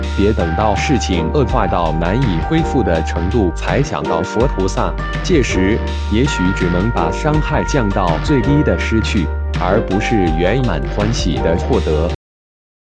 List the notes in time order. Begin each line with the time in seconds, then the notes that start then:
Already playing: D2 G3 D4 F4 A#4
0.03 open hi-hat
0.39 G4, snare, closed hi-hat
0.61 snare
0.76 snare, closed hi-hat
0.95 closed hi-hat
1.10 G3 D4, closed hi-hat
1.15 F4 A#4
1.49 G1 G4, kick, closed hi-hat
1.68 kick
1.86 closed hi-hat
2.05 A#4, closed hi-hat
2.22 snare, closed hi-hat
2.41 G4, kick
2.56 D2 G3 D4 F4, kick, closed hi-hat
2.63 A#4
2.95 closed hi-hat
3.16 snare
3.31 closed hi-hat
3.51 G#1
3.68 snare, closed hi-hat
4.02 G3 D4 A#4, closed hi-hat
4.06 F4 A#4
4.24 closed hi-hat
4.40 G1 D5, kick, closed hi-hat
4.60 closed hi-hat
4.77 closed hi-hat
4.98 D5, snare
5.13 snare, closed hi-hat
5.34 kick
5.49 D2 G3 D4 D5, kick, closed hi-hat
5.53 F4 A#4
5.72 snare
5.87 open hi-hat
6.24 G#1 A#4, snare, closed hi-hat
6.45 snare
6.61 snare, closed hi-hat
6.80 closed hi-hat
6.95 G3 D4, closed hi-hat
6.99 F4 A#4
7.34 G1 A#4, kick, closed hi-hat
7.54 kick
7.71 closed hi-hat
7.91 D5, closed hi-hat
8.07 snare, closed hi-hat
8.27 A#4, kick
8.41 D2 G3 D4, kick, closed hi-hat
8.45 F4 A#4
8.81 closed hi-hat
9.02 snare
9.17 closed hi-hat
9.54 G#1, snare, closed hi-hat
9.71 G3 D4
9.75 F4 C5
9.91 G1 G4, closed hi-hat
10.10 closed hi-hat
10.26 G1 F4 G4, kick, closed hi-hat
10.45 C5, closed hi-hat
10.63 D5, closed hi-hat
10.83 F4, snare
11.00 G4, snare, closed hi-hat
11.19 D5, kick
11.34 D2 G3 D4 G5, kick, closed hi-hat
11.38 F4 A#4
11.56 A#4, snare
11.73 G4, open hi-hat
11.92 G4
12.09 D5, snare, closed hi-hat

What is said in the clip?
别等到事情恶化到难以恢复的程度才想到佛菩萨，届时也许只能把伤害降到最低的失去，而不是圆满欢喜的获得。